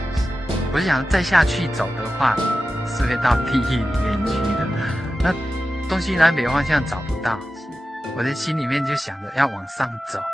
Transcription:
Already playing: upright bass F1, tonewheel organ G3 A3 A4 C5 D5 E5, upright piano A3 C4 E4 F4 C5
0.16 tonewheel organ C5, kick, closed hi-hat, tambourine
0.48 upright bass F1, tonewheel organ G3 A3 C4 D#4 A4, upright piano A3 C4 D#4 F4 B4, snare, closed hi-hat, tambourine
0.57 upright piano C5
0.79 upright bass G1, closed hi-hat
1.11 upright bass A1, kick, closed hi-hat, tambourine
1.40 upright bass A#1, upright piano A#2 A#3 D4 F4 A4 D5, tonewheel organ A#3 C4 D4 F4 A4 D5, kick, closed hi-hat
1.74 closed hi-hat, tambourine
2.03 tonewheel organ C5, closed hi-hat, tambourine
2.35 upright bass A#1, upright piano A#3 D4 F4 A4 F5, tonewheel organ D4 F4 A#4, snare, closed hi-hat, tambourine
2.68 upright bass A1, closed hi-hat
2.98 upright bass A#1, tonewheel organ A4, kick, closed hi-hat, tambourine
3.27 upright bass C2, tonewheel organ E3 A#3 D4 E4 G4, upright piano A#3 C4 E4, kick, closed hi-hat
3.32 upright piano C3 G4 C5
3.63 closed hi-hat, tambourine
3.94 kick, closed hi-hat, tambourine
4.24 upright bass C2, upright piano A#3 C4 E4 G4 A#4, snare, tambourine
4.33 upright piano C5
4.43 snare
4.58 upright bass A1, high tom
4.73 mid tom
4.89 upright bass A#1, mid tom, tambourine
5.04 floor tom
5.19 upright bass C2, upright piano C3 A#3 C4 E4 G4 C5, french horn section E3 G3 A#3 C4, tonewheel organ G4 C5 E5 A#5, kick, crash
5.52 closed hi-hat
5.83 closed hi-hat
6.13 upright bass G2, upright piano A#3 C4 E4 G4 C5, snare
6.46 upright bass F1, snare
6.62 mid tom
6.77 upright bass G1, floor tom
6.93 floor tom
7.08 upright piano G#3 C4 E4 F4 C5, kick, closed hi-hat
7.15 upright piano A3
7.41 closed hi-hat
7.72 closed hi-hat
8.03 upright piano A2 A3 C4 E4 G4 C5, cross-stick, closed hi-hat
8.35 closed hi-hat

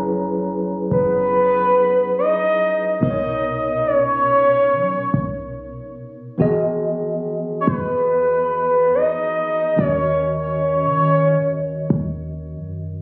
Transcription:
Already playing: 808-style bass F#1, tine electric piano F#3 C#4 E4 G#4 B4 C#5
0.91 808-style bass F#1, soft synth lead B4
2.18 soft synth lead D#5
3.00 808-style bass B1, tine electric piano B2 B3 D#4 A#4 C5, soft synth lead D#5
3.10 tine electric piano C#5
3.87 soft synth lead C#5
4.71 808-style bass F#3
5.14 808-style bass B1
5.77 808-style bass A#1
6.38 808-style bass E1, tine electric piano E3 B3 F#4 G#4 D#5
7.61 soft synth lead C#5
7.67 808-style bass E2, soft synth lead B4
8.95 soft synth lead D#5
9.76 808-style bass D#2, tine electric piano D#3 C#4 F#4 A#4, soft synth lead C#5
9.80 tine electric piano D#5
10.43 soft synth lead C#5
10.84 808-style bass D#3
11.37 808-style bass D#2
11.90 808-style bass D#2
12.54 808-style bass F#2

